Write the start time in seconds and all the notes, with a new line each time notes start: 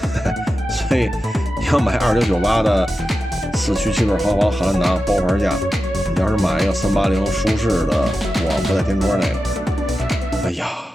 0.03 D4 E5, kick, closed hi-hat
0.14 A3, closed hi-hat
0.25 A1 A3 F#5, closed hi-hat
0.36 A1 A2, closed hi-hat
0.47 D4, kick, closed hi-hat
0.58 A3 G5, closed hi-hat
0.69 A1 A3, closed hi-hat
0.80 A1 E4, closed hi-hat
0.91 D4 A5, kick, closed hi-hat
1.02 A3, closed hi-hat
1.13 A1 A3, closed hi-hat
1.24 A2 A3 B5, closed hi-hat
1.35 G3, kick, closed hi-hat
1.46 D4, closed hi-hat
1.57 A1 C#4, closed hi-hat
1.68 E2 A3, closed hi-hat
1.79 E4 F#5, kick, closed hi-hat
1.89 E4, closed hi-hat
2.00 E1 B3 G5, open hi-hat
2.11 E1 E4, closed hi-hat
2.22 G4, kick, clap, closed hi-hat
2.33 F#4 F#5, closed hi-hat
2.44 E1 E4, open hi-hat
2.55 E1 D4, closed hi-hat
2.66 B4 F#5, kick, closed hi-hat
2.77 E4, closed hi-hat
2.88 E1 E4, open hi-hat
2.99 E1 E3 G5, clap, closed hi-hat
3.10 A4, kick, clap, closed hi-hat
3.21 E4, closed hi-hat
3.32 E1 E4, open hi-hat
3.43 E1 D4, closed hi-hat
3.54 A4 B4, kick, closed hi-hat
3.65 E4, clap, closed hi-hat
3.75 E1 E4 C#5, open hi-hat
3.86 E1 E3, closed hi-hat
3.97 A4, kick, clap, closed hi-hat
4.08 E4 B4, closed hi-hat
4.19 E1 E4, open hi-hat
4.30 E1 B4, closed hi-hat
4.41 A4 B4, kick, closed hi-hat
4.52 E4, open hi-hat
4.63 E1 E4, open hi-hat
4.74 E1 F#4 C#5, closed hi-hat
4.85 A4, kick, clap, closed hi-hat
4.96 E5, closed hi-hat
5.07 E1 E4, open hi-hat
5.18 E1 E5, closed hi-hat
5.29 F#3 C#5, kick, closed hi-hat
5.40 F#3, closed hi-hat
5.51 F#1 C#3 C#5, open hi-hat
5.62 F#1 F#3, closed hi-hat
5.73 A#3, kick, clap, closed hi-hat
5.84 F#3 C#5, closed hi-hat
5.94 F#1 F#3, open hi-hat
6.05 F#1 E3, closed hi-hat
6.16 C#4 C#5, kick, closed hi-hat
6.27 F#3, closed hi-hat
6.38 F#1 F#3, open hi-hat
6.49 F#1 F#2 C#5, clap, closed hi-hat
6.60 A#3, kick, clap, closed hi-hat
6.71 F#3, closed hi-hat
6.82 F#1 F#3, open hi-hat
6.93 F#1 E3, closed hi-hat
7.04 A#3 C#5, kick, closed hi-hat
7.15 F#3, clap, closed hi-hat
7.26 F#1 F#3 C#5, open hi-hat
7.37 F#1 F#2, closed hi-hat
7.48 A#3, kick, clap, closed hi-hat
7.59 F#3 C#5, closed hi-hat
7.70 F#1 F#3, open hi-hat
7.81 F#1 C#4, closed hi-hat
7.92 A#3 C#5, kick, snare, closed hi-hat
8.03 F#3, snare, open hi-hat
8.14 F#1 F#4, open hi-hat
8.21 F#1 F#3 E5, snare, closed hi-hat
8.35 kick, snare, clap, closed hi-hat
8.46 A#3, snare, closed hi-hat
8.57 F#1 F#3, open hi-hat
8.65 F#2 F#3, snare, closed hi-hat
8.79 A3 B3 D4 D5, kick, closed hi-hat
8.90 B3, closed hi-hat
9.01 B1 F#3 E5, open hi-hat, high conga
9.12 B1 B3, closed hi-hat
9.23 D4, kick, clap, closed hi-hat
9.34 C#4 D5, closed hi-hat
9.45 B1 B3, open hi-hat
9.56 B1 A3, closed hi-hat
9.67 F#4 D5, kick, closed hi-hat
9.78 B3, closed hi-hat, high conga
9.89 B1 B3, open hi-hat
10.00 B1 B2 E5, clap, closed hi-hat
10.11 E4, kick, clap, closed hi-hat
10.21 B3, closed hi-hat
10.32 B1 B3, open hi-hat, high conga
10.43 B1 A3, closed hi-hat